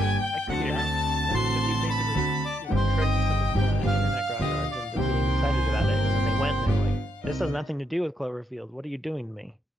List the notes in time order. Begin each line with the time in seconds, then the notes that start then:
Already playing: G1 G2 D3 G3 A#3 D4 G4 G5 G#5
0.21 G5
0.47 D2 D3 A3 C4 D4 F#4 F#5 A5
0.51 F#4
0.78 A5
1.29 A1 A2 D3 A3 C4 D4 F#4
1.33 F#4 C6
1.90 B5
2.15 D2 D3 A3 C4 D4 F#4 B5
2.45 D5
2.66 D#3 F#5
2.70 G1 G2 G3 C4 D#4 G4 G5
2.76 C5
3.01 D#5
3.55 G1 G2 D#3 G3 C4 D#4 G4 G5
3.83 G1 G2 F3 B3 D4 F4 G4 F5
3.87 F5
4.39 D2 D3 F3 B3 D4 F4 G4 D#5
4.72 D5
4.95 C2 C3 D#3 A#3 C4 D#4 A#4 G5
4.99 G4 C5
5.53 G#5
5.80 G1 G2 D#3 A#3 C4 D#4 A#4 G5
5.84 G4
6.66 G1 G2 F3 B3 D4 F4 G4 F5
7.24 C2 C4 D#4 A#4 D#5